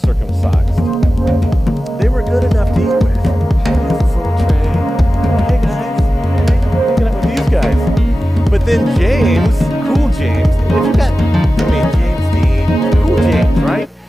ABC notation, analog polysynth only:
X:1
M:4/4
L:1/16
Q:"Swing 16ths" 1/4=121
K:Bbm
V:1 name="Analog polysynth"
z6 [B,DAc]3 [B,DAc]2 [B,DAe]4- [B,DAe]- | [B,DAe]6 [B,DAc]2 z4 z [B,DAc] [B,DAe]2 | z6 [B,DAc]3 [B,DAc]2 [B,DAe]4- [B,DAe]- | [B,DAe]6 [B,DAc]2 z4 z [B,DAc] [B,DAe]2 |
z6 [B,DAc]3 [B,DAc]2 [B,DAe]4- [B,DAe]- | [B,DAe]6 [B,DAc]2 z4 z [B,DAc] [B,DAe]2 | z6 [B,DAc]3 [B,DAc]2 [B,DA]4- [B,DA] |]